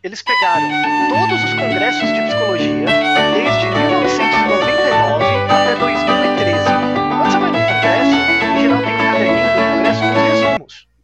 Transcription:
0.27 fiddle B5
0.42 fiddle A5
0.54 steel-string acoustic guitar D3
0.71 fiddle F#5
0.83 steel-string acoustic guitar D3 A3 D4 F#4, fiddle A5
0.99 steel-string acoustic guitar D4 F#4
1.13 steel-string acoustic guitar A2, fiddle A5
1.29 fiddle F#5
1.42 steel-string acoustic guitar D3 A3 D4 F#4
1.58 fiddle E5
1.71 steel-string acoustic guitar D3, fiddle F#5
2.00 steel-string acoustic guitar D3 A3 D4 F#4, fiddle E5
2.29 steel-string acoustic guitar A2, fiddle D5
2.58 steel-string acoustic guitar D3 A3 D4 F#4
2.87 upright bass D2, steel-string acoustic guitar D3, five-string banjo A3, fiddle E5
3.03 fiddle F#5
3.15 steel-string acoustic guitar D3 A3 D4 F#4, mandolin A3 F#4 D5 A5, five-string banjo A3, fiddle D5
3.32 five-string banjo F#3, steel-string acoustic guitar D4 F#4
3.44 upright bass A1, steel-string acoustic guitar A2, five-string banjo D4, fiddle E5
3.62 five-string banjo F#4
3.73 steel-string acoustic guitar D3 A3 D4 F#4, mandolin A3 F#4 D5 A5, five-string banjo A4, fiddle D5
3.89 five-string banjo F#4, fiddle C#5
4.02 upright bass D2, steel-string acoustic guitar D3, five-string banjo F#4, fiddle B4
4.18 five-string banjo A3, fiddle A4
4.32 upright bass C#2, steel-string acoustic guitar D3 A3 D4 F#4, mandolin A3 F#4 D5 A5, five-string banjo D4
4.47 five-string banjo F#4, fiddle C#5
4.60 upright bass B1, steel-string acoustic guitar B2, five-string banjo A4, fiddle D5
4.78 five-string banjo F#4
4.91 upright bass A1, steel-string acoustic guitar A2, mandolin A3 F#4 D5 A5, five-string banjo A4
5.08 five-string banjo A3
5.19 upright bass G1, steel-string acoustic guitar G2, five-string banjo G4, fiddle C#5
5.34 fiddle B4
5.48 steel-string acoustic guitar D3 G3 B3 G4, mandolin B3 G4 D5 G5, five-string banjo A4, fiddle D5
5.65 five-string banjo B3
5.77 upright bass D2, steel-string acoustic guitar D3, five-string banjo G4, fiddle E5
5.95 five-string banjo B3
6.07 steel-string acoustic guitar D3 G3 B3 G4, mandolin B3 G4 D5 G5, five-string banjo D4, fiddle D5
6.24 five-string banjo G4
6.36 upright bass G1, steel-string acoustic guitar G2, five-string banjo G4, fiddle D5
6.53 five-string banjo B3
6.65 steel-string acoustic guitar D3 G3 B3 G4, mandolin B3 G4 D5 G5, five-string banjo A4, resonator guitar played with a steel bar B4
6.82 five-string banjo B3
6.95 upright bass D2, steel-string acoustic guitar D3, resonator guitar played with a steel bar G4, five-string banjo G4
7.10 five-string banjo B3, resonator guitar played with a steel bar A4
7.23 steel-string acoustic guitar D3 G3 B3 G4, mandolin B3 G4 D5 G5, five-string banjo D4, resonator guitar played with a steel bar G4
7.41 five-string banjo G4
7.53 upright bass A1, steel-string acoustic guitar A2, five-string banjo E4, fiddle E5
7.68 five-string banjo A3, fiddle F#5
7.82 steel-string acoustic guitar E3 A3 C#4 E4, mandolin A3 E4 C#5 A5, five-string banjo C#4, fiddle E5
7.98 steel-string acoustic guitar C#4 E4, five-string banjo E4
8.11 upright bass E1, steel-string acoustic guitar E2, five-string banjo A4, fiddle F#5
8.28 five-string banjo E4
8.40 steel-string acoustic guitar E3 A3 C#4 E4, mandolin A3 E4 C#5 A5, five-string banjo A4, fiddle E5
8.56 five-string banjo A3, steel-string acoustic guitar C#4 E4, fiddle C#5
8.68 upright bass A1, steel-string acoustic guitar A2, five-string banjo E4, fiddle B4
8.84 five-string banjo A3, fiddle A4
8.98 steel-string acoustic guitar E3 A3 C#4 E4, mandolin A3 E4 C#5 A5, five-string banjo A4
9.13 five-string banjo A3, fiddle C#5
9.26 upright bass E1, steel-string acoustic guitar E2, five-string banjo E4, fiddle E5
9.44 five-string banjo A3
9.56 steel-string acoustic guitar E3 A3 C#4 E4, mandolin A3 E4 C#5 A5, five-string banjo C#4
9.73 five-string banjo E4
9.85 upright bass A1, steel-string acoustic guitar A2, five-string banjo A3, fiddle E5
10.01 five-string banjo E4, fiddle F#5
10.14 steel-string acoustic guitar E3 A3 C#4 E4, mandolin A3 E4 C#5 A5, five-string banjo A3, fiddle C#5
10.31 five-string banjo E3
10.43 upright bass E1, steel-string acoustic guitar E2, five-string banjo C#4, fiddle E5

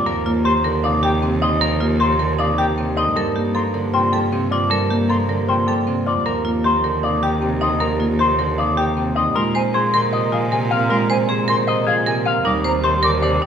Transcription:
Already playing: harp G3 A#3, marimba F4, clean electric guitar D5
0.06 cello D#2, harp F3, clean electric guitar A#4, marimba A#4
0.26 harp A#3, marimba F4
0.45 harp D#3, marimba G4, clean electric guitar C5, flute C6
0.64 harp D3, marimba A#4
0.84 harp C3, marimba D#4, clean electric guitar D5, flute F5
1.03 harp D#3, clean electric guitar G4, marimba G4, flute G5
1.22 harp C3, marimba C4
1.42 harp D3, marimba D#4, clean electric guitar D#5, flute C6
1.61 harp F3, marimba A#4, clean electric guitar A#4
1.80 harp A#3, marimba F4
2.00 harp D#3, marimba G4, clean electric guitar C5, flute C6
2.19 harp D3, marimba A#4
2.39 harp C3, marimba D#4, clean electric guitar D5, flute F5
2.58 harp D#3, marimba G4, clean electric guitar G4, flute G5
2.77 harp C3, marimba C4
2.96 harp D3, marimba D#4, clean electric guitar D#5, flute C6
3.16 cello G2, harp G3, clean electric guitar A4, marimba A#4
3.35 harp A#3, marimba G4
3.54 harp F3, marimba A4, clean electric guitar A#4, flute C6
3.74 harp D3, marimba A#4
3.93 harp C3, marimba F4, clean electric guitar C5, flute G5
4.12 harp F3, clean electric guitar G4, marimba A4, flute A5
4.32 harp C3, marimba C4
4.51 harp D3, marimba F4, clean electric guitar D5, flute C6
4.70 harp G3, clean electric guitar A4, marimba A#4
4.90 harp A#3, marimba G4
5.09 harp F3, marimba A4, clean electric guitar A#4, flute C6
5.29 harp D3, marimba A#4
5.48 harp C3, marimba F4, clean electric guitar C5, flute G5
5.67 harp F3, clean electric guitar G4, marimba A4, flute A5
5.87 harp C3, marimba C4
6.06 harp D3, marimba F4, clean electric guitar D5, flute C6
6.26 cello D#2, harp F3, marimba A#4, clean electric guitar A#4
6.45 harp A#3, marimba F4
6.64 harp D#3, marimba G4, clean electric guitar C5, flute C6
6.84 harp D3, marimba A#4
7.03 harp C3, marimba D#4, clean electric guitar D5, flute F5
7.22 harp D#3, marimba G4, clean electric guitar G4, flute G5
7.42 harp C3, marimba C4
7.61 harp D3, marimba D#4, clean electric guitar D#5, flute C6
7.80 harp F3, marimba A#4, clean electric guitar A#4
8.00 harp A#3, marimba F4
8.19 harp D#3, marimba G4, clean electric guitar C5, flute C6
8.39 harp D3, marimba A#4
8.58 harp C3, marimba D#4, clean electric guitar D5, flute F5
8.77 harp D#3, clean electric guitar G4, marimba G4, flute G5
8.97 harp C3, marimba C4
9.15 harp D3, marimba D#4, clean electric guitar D#5, flute C6
9.35 cello A#2, harp G#3, marimba F4, clean electric guitar A#4, flute C6
9.55 harp C4, marimba C5, flute G#5
9.74 harp F3, marimba G#4, clean electric guitar C5
9.93 harp D#3, marimba A#4, flute C6
10.13 harp C3, marimba C5, clean electric guitar D#5
10.32 harp F3, marimba F4, clean electric guitar G#4, flute F5
10.51 harp C3, marimba A#4, flute G#5
10.71 harp D#3, marimba C4, clean electric guitar F5
10.89 harp G#3, marimba F4, clean electric guitar A#4, flute C6
11.09 harp C4, marimba C5, flute G#5
11.29 harp F3, marimba G#4, clean electric guitar C5
11.48 harp D#3, marimba A#4, flute C6
11.67 harp C3, marimba C5, clean electric guitar D#5
11.87 harp F3, marimba F4, clean electric guitar G#4, flute F5
12.06 harp C3, marimba A#4, flute G#5
12.26 harp D#3, marimba C4, clean electric guitar F5
12.45 cello D#2, harp G3, marimba D#4, clean electric guitar A#4, flute D6
12.64 harp C4, marimba C5, flute A#5
12.84 harp D#3, marimba G4, clean electric guitar C5
13.03 harp D3, marimba A#4, flute D6
13.22 harp C3, marimba C5, clean electric guitar D5
13.42 harp D#3, marimba D#4, clean electric guitar G4, flute G5

